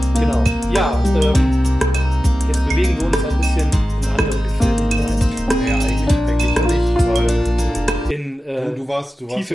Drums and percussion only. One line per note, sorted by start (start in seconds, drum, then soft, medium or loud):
0.03 closed hi-hat soft
0.03 shaker soft
0.16 closed hi-hat medium
0.16 shaker soft
0.33 closed hi-hat soft
0.33 shaker soft
0.46 kick loud
0.46 claves medium
0.46 shaker medium
0.63 closed hi-hat soft
0.63 shaker soft
0.75 cross-stick medium
0.75 closed hi-hat medium
0.75 shaker soft
0.93 shaker soft
1.06 shaker medium
1.22 closed hi-hat soft
1.22 claves medium
1.22 shaker soft
1.35 kick loud
1.35 closed hi-hat medium
1.35 shaker soft
1.52 shaker soft
1.65 shaker medium
1.81 cross-stick medium
1.81 closed hi-hat soft
1.81 shaker soft
1.94 closed hi-hat medium
1.94 claves medium
1.94 shaker soft
2.12 shaker soft
2.24 kick loud
2.24 shaker medium
2.41 closed hi-hat soft
2.41 shaker soft
2.54 closed hi-hat medium
2.54 shaker soft
2.70 closed hi-hat soft
2.70 claves medium
2.70 shaker soft
2.84 shaker medium
3.00 closed hi-hat soft
3.13 cross-stick medium
3.13 closed hi-hat medium
3.13 shaker soft
3.30 shaker soft
3.43 claves medium
3.43 shaker medium
3.59 closed hi-hat soft
3.59 shaker soft
3.72 kick loud
3.72 closed hi-hat medium
3.72 shaker soft
3.90 shaker soft
4.03 shaker medium
4.19 kick medium
4.19 cross-stick medium
4.19 claves medium
4.19 shaker soft
4.32 closed hi-hat soft
4.32 shaker soft
4.49 shaker soft
4.62 kick loud
4.62 shaker medium
4.78 closed hi-hat soft
4.91 closed hi-hat medium
4.91 claves medium
4.91 shaker soft
4.97 shaker soft
5.02 shaker soft
5.08 closed hi-hat soft
5.08 shaker soft
5.12 shaker soft
5.17 kick loud
5.17 shaker soft
5.21 shaker medium
5.37 closed hi-hat soft
5.37 shaker soft
5.50 cross-stick medium
5.50 closed hi-hat soft
5.50 shaker soft
5.67 claves medium
5.67 shaker soft
5.70 claves medium
5.74 claves soft
5.77 claves soft
5.80 claves soft
5.80 shaker medium
5.84 claves soft
5.89 closed hi-hat soft
5.89 claves soft
5.93 claves soft
5.97 shaker soft
6.10 kick loud
6.10 closed hi-hat soft
6.10 shaker soft
6.27 shaker soft
6.40 claves medium
6.40 shaker medium
6.48 claves medium
6.56 cross-stick medium
6.56 closed hi-hat soft
6.56 claves soft
6.56 shaker soft
6.63 claves soft
6.69 closed hi-hat soft
6.69 shaker soft
6.86 shaker soft
6.99 kick loud
6.99 shaker medium
7.16 closed hi-hat soft
7.16 claves medium
7.16 shaker soft
7.29 closed hi-hat medium
7.29 shaker soft
7.45 closed hi-hat soft
7.45 shaker soft
7.59 shaker medium
7.75 closed hi-hat soft
7.75 shaker soft
7.88 cross-stick medium
7.88 closed hi-hat soft
7.88 claves medium
7.88 shaker soft
8.05 shaker soft